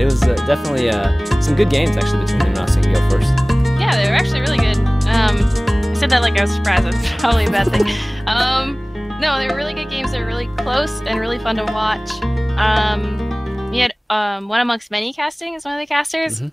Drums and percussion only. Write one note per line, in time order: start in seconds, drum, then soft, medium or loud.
0.10 closed hi-hat medium
0.10 cabasa medium
0.22 kick loud
0.22 snare medium
0.22 cabasa medium
0.37 closed hi-hat soft
0.37 cabasa soft
0.65 closed hi-hat medium
0.65 cabasa medium
0.77 cabasa medium
0.92 closed hi-hat soft
0.92 cabasa soft
1.04 kick medium
1.26 cabasa medium
1.31 kick loud
1.31 closed hi-hat medium
1.31 cabasa medium
1.31 low woodblock medium
1.47 cabasa soft
1.74 closed hi-hat medium
1.74 cabasa medium
1.87 cabasa medium
2.01 closed hi-hat soft
2.01 cabasa soft
2.28 closed hi-hat medium
2.28 cabasa medium
2.40 kick loud
2.40 snare medium
2.40 cabasa soft
2.40 low woodblock medium
2.55 closed hi-hat soft
2.55 cabasa soft
2.67 kick loud
2.83 closed hi-hat medium
2.96 cabasa medium
3.10 closed hi-hat soft
3.10 cabasa soft
3.22 kick medium
3.38 closed hi-hat medium
3.38 cabasa medium
3.38 low woodblock medium
3.49 kick loud
3.49 cabasa medium
3.49 low woodblock medium
3.65 cabasa soft
3.92 closed hi-hat medium
3.92 cabasa medium
4.05 cabasa medium
4.19 closed hi-hat soft
4.19 cabasa soft
4.46 closed hi-hat medium
4.46 cabasa medium
4.58 kick loud
4.58 snare medium
4.58 cabasa soft
4.74 closed hi-hat soft
4.74 cabasa soft
5.01 closed hi-hat medium
5.01 cabasa medium
5.14 cabasa soft
5.28 closed hi-hat soft
5.28 cabasa soft
5.32 cabasa soft
5.37 kick medium
5.37 cabasa soft
5.41 cabasa soft
5.46 cabasa soft
5.50 cabasa soft
5.55 closed hi-hat medium
5.55 cabasa medium
5.67 kick loud
5.67 cabasa medium
5.67 low woodblock medium
5.83 closed hi-hat soft
5.83 cabasa soft
6.10 closed hi-hat medium
6.10 cabasa medium
6.23 cabasa medium
6.38 closed hi-hat soft
6.38 cabasa soft
6.65 closed hi-hat medium
6.65 cabasa medium
6.77 snare medium
6.77 cabasa medium
6.77 low woodblock medium
6.92 closed hi-hat soft
6.92 cabasa soft
6.95 cabasa soft
6.99 cabasa soft
7.01 cabasa soft
7.03 cabasa soft
7.19 closed hi-hat medium
7.19 cabasa medium
7.31 cross-stick medium
7.31 cabasa medium
7.46 cross-stick medium
7.46 closed hi-hat soft
7.46 cabasa soft
7.55 cabasa soft
7.64 cabasa soft
7.74 cross-stick medium
7.74 cabasa medium
7.74 low woodblock medium
7.80 closed hi-hat medium
7.86 low woodblock medium
8.40 snare medium
9.49 snare medium
10.04 low woodblock medium
10.58 snare medium
10.74 snare soft
11.13 low woodblock medium
11.67 snare medium
12.10 low woodblock medium
12.22 low woodblock medium
12.76 snare medium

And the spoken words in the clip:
It was uh, definitely uh, some good games actually between Luminosity and Gale Force. Yeah, they were actually really good. Um, I said that like I was surprised. It's probably a bad thing. um, no, they were really good games. They were really close and really fun to watch. Um, we had um, one amongst many casting as one of the casters, Mhm.